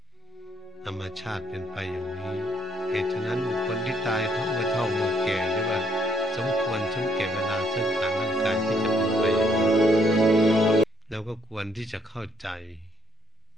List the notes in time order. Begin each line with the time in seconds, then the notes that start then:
0.11 F#4
0.41 C#5
0.88 E5
1.07 G#5
1.60 A5
8.32 A3
8.37 E4
8.65 B4
8.82 G#4